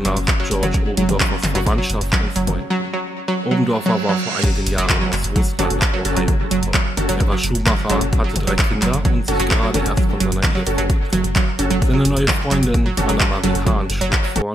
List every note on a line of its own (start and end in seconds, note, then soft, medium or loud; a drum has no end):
0.00 2.59 F#3 medium
0.00 2.59 C#4 medium
0.05 0.16 F#1 loud
0.05 0.10 F#3 medium
0.05 open hi-hat loud
0.17 0.28 F#1 medium
0.17 closed hi-hat medium
0.28 kick loud
0.28 clap loud
0.28 closed hi-hat medium
0.40 0.44 F#3 loud
0.51 0.62 F#1 loud
0.51 open hi-hat medium
0.63 0.74 F#1 medium
0.63 0.68 F#3 medium
0.63 closed hi-hat medium
0.63 mid tom medium
0.74 kick loud
0.74 closed hi-hat medium
0.97 1.08 F#1 loud
0.97 1.02 F#3 loud
0.97 open hi-hat loud
1.09 1.20 F#1 medium
1.09 closed hi-hat medium
1.09 mid tom medium
1.20 1.25 F#3 medium
1.20 kick loud
1.20 clap loud
1.20 closed hi-hat medium
1.43 1.55 F#1 loud
1.43 clap medium
1.43 open hi-hat medium
1.43 mid tom loud
1.55 1.66 F#1 medium
1.55 1.60 F#3 medium
1.55 closed hi-hat medium
1.67 kick loud
1.67 closed hi-hat medium
1.78 1.83 F#3 medium
1.90 2.01 F#1 loud
1.90 open hi-hat loud
2.01 2.12 F#1 medium
2.01 closed hi-hat medium
2.13 2.18 F#3 loud
2.13 kick loud
2.13 clap loud
2.13 closed hi-hat medium
2.36 2.47 F#1 loud
2.36 2.41 F#3 medium
2.36 open hi-hat medium
2.47 2.59 F#1 medium
2.47 closed hi-hat medium
2.47 mid tom medium
2.70 2.75 F#3 loud
2.93 2.98 F#3 medium
3.28 3.33 F#3 loud
3.51 3.56 F#3 medium
3.51 reverse cymbal medium
3.86 3.91 F#3 loud
4.09 4.14 F#3 medium
4.43 4.48 F#3 medium
4.43 kick loud
4.43 closed hi-hat medium
4.43 crash loud
4.43 impact medium
4.67 4.78 F#1 loud
4.67 open hi-hat loud
4.78 4.89 F#1 medium
4.78 4.83 F#3 loud
4.78 closed hi-hat medium
4.90 kick loud
4.90 clap loud
4.90 closed hi-hat medium
4.90 mid tom medium
5.01 5.06 F#3 medium
5.13 5.24 F#1 loud
5.13 clap medium
5.13 open hi-hat medium
5.24 5.36 F#1 medium
5.24 closed hi-hat medium
5.36 5.41 F#3 loud
5.36 kick loud
5.36 closed hi-hat medium
5.59 5.70 F#1 loud
5.59 5.64 F#3 medium
5.59 5.71 C#4 medium
5.59 5.71 F#4 medium
5.59 5.71 A4 loud
5.59 open hi-hat loud
5.59 mid tom medium
5.70 5.82 F#1 medium
5.70 closed hi-hat medium
5.82 kick loud
5.82 clap loud
5.82 closed hi-hat medium
5.94 5.98 F#3 loud
6.05 6.16 F#1 loud
6.05 6.17 C#4 medium
6.05 6.17 F#4 medium
6.05 6.17 A4 medium
6.05 open hi-hat medium
6.17 6.28 F#1 medium
6.17 6.21 F#3 medium
6.17 closed hi-hat medium
6.28 kick loud
6.28 closed hi-hat medium
6.28 mid tom medium
6.51 6.62 F#1 loud
6.51 6.56 F#3 loud
6.51 open hi-hat loud
6.63 6.74 F#1 medium
6.63 closed hi-hat medium
6.74 6.79 F#3 medium
6.74 kick loud
6.74 clap loud
6.74 closed hi-hat medium
6.97 7.08 F#1 loud
6.97 7.09 C#4 medium
6.97 7.09 F#4 medium
6.97 7.09 A4 medium
6.97 open hi-hat medium
6.97 mid tom medium
7.09 7.20 F#1 medium
7.09 7.14 F#3 loud
7.09 closed hi-hat medium
7.20 kick loud
7.20 closed hi-hat medium
7.32 7.37 F#3 medium
7.43 7.54 F#1 loud
7.43 open hi-hat loud
7.55 7.66 F#1 medium
7.55 closed hi-hat medium
7.66 7.71 F#3 loud
7.66 kick loud
7.66 clap loud
7.66 closed hi-hat medium
7.66 mid tom medium
7.90 8.01 F#1 loud
7.90 7.94 F#3 medium
7.90 7.97 C#4 loud
7.90 7.97 F#4 medium
7.90 7.97 A4 loud
7.90 open hi-hat loud
8.01 8.12 F#1 medium
8.01 closed hi-hat medium
8.13 kick loud
8.13 closed hi-hat medium
8.24 8.29 F#3 loud
8.36 8.47 F#1 loud
8.36 open hi-hat loud
8.36 mid tom loud
8.47 8.59 F#1 medium
8.47 8.52 F#3 medium
8.47 closed hi-hat medium
8.59 kick loud
8.59 clap loud
8.59 closed hi-hat medium
8.82 8.93 F#1 loud
8.82 8.87 F#3 loud
8.82 clap medium
8.82 open hi-hat loud
8.93 9.05 F#1 medium
8.93 closed hi-hat medium
9.05 9.10 F#3 medium
9.05 kick loud
9.05 closed hi-hat medium
9.05 mid tom medium
9.28 9.39 F#1 medium
9.28 9.40 C#4 medium
9.28 9.40 F#4 medium
9.28 9.40 A4 loud
9.28 open hi-hat loud
9.40 9.51 F#1 medium
9.40 9.44 F#3 loud
9.40 closed hi-hat medium
9.51 kick loud
9.51 clap loud
9.51 closed hi-hat medium
9.63 9.68 F#3 medium
9.74 9.85 F#1 loud
9.74 9.86 C#4 medium
9.74 9.86 F#4 medium
9.74 9.86 A4 medium
9.74 open hi-hat loud
9.74 mid tom medium
9.86 9.97 F#1 medium
9.86 closed hi-hat medium
9.97 10.02 F#3 loud
9.97 kick loud
9.97 closed hi-hat medium
10.20 10.31 F#1 loud
10.20 10.25 F#3 medium
10.20 open hi-hat loud
10.32 10.43 F#1 medium
10.32 closed hi-hat medium
10.43 kick loud
10.43 clap loud
10.43 closed hi-hat medium
10.43 mid tom loud
10.55 10.60 F#3 loud
10.66 10.78 F#1 loud
10.66 10.79 C#4 medium
10.66 10.79 F#4 medium
10.66 10.79 A4 medium
10.66 open hi-hat loud
10.78 10.89 F#1 medium
10.78 10.83 F#3 medium
10.78 closed hi-hat medium
10.90 kick loud
10.90 closed hi-hat medium
11.13 11.24 F#1 loud
11.13 11.18 F#3 loud
11.13 open hi-hat loud
11.13 mid tom medium
11.24 11.36 F#1 medium
11.24 closed hi-hat medium
11.36 11.41 F#3 medium
11.36 kick loud
11.36 clap loud
11.36 closed hi-hat medium
11.59 11.70 F#1 loud
11.59 11.66 C#4 loud
11.59 11.66 F#4 medium
11.59 11.66 A4 loud
11.59 open hi-hat medium
11.70 11.82 F#1 medium
11.70 11.75 F#3 loud
11.70 closed hi-hat medium
11.82 kick loud
11.82 closed hi-hat medium
11.93 11.98 F#3 medium
12.05 12.16 F#1 loud
12.05 open hi-hat loud
12.17 12.28 F#1 medium
12.17 closed hi-hat medium
12.28 12.33 F#3 loud
12.28 kick loud
12.28 clap loud
12.28 closed hi-hat medium
12.28 mid tom loud
12.51 12.62 F#1 loud
12.51 12.56 F#3 medium
12.51 clap medium
12.51 open hi-hat medium
12.63 12.74 F#1 medium
12.63 closed hi-hat medium
12.74 kick loud
12.74 closed hi-hat medium
12.86 12.91 F#3 loud
12.97 13.08 F#1 loud
12.97 13.10 C#4 medium
12.97 13.09 F#4 medium
12.97 13.10 A4 loud
12.97 open hi-hat loud
12.97 mid tom medium
13.09 13.20 F#1 medium
13.09 13.14 F#3 medium
13.09 closed hi-hat medium
13.20 kick loud
13.20 clap loud
13.20 closed hi-hat medium
13.43 13.54 F#1 loud
13.43 13.48 F#3 loud
13.43 13.56 C#4 medium
13.43 13.56 F#4 medium
13.43 13.56 A4 medium
13.43 open hi-hat medium
13.55 13.66 F#1 medium
13.55 closed hi-hat medium
13.66 13.71 F#3 medium
13.66 kick loud
13.66 closed hi-hat medium
13.66 mid tom loud
13.90 14.01 F#1 loud
13.90 open hi-hat loud
14.01 14.12 F#1 medium
14.01 14.06 F#3 loud
14.01 closed hi-hat medium
14.13 kick loud
14.13 clap loud
14.13 closed hi-hat medium
14.24 14.29 F#3 medium
14.36 14.42 F#1 loud
14.36 14.42 C#4 medium
14.36 14.42 F#4 medium
14.36 14.42 A4 medium
14.36 open hi-hat medium
14.36 mid tom loud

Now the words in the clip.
nach George Obendorfers Verwandtschaft und Freunden. Obendorfer war vor einigen Jahren aus Russland nach Ohio gekommen. Er war Schuhmacher, hatte drei Kinder und sich gerade erst von seiner Ehefrau getrennt. Seine neue Freundin Anna-Marie Hahn schlug vor,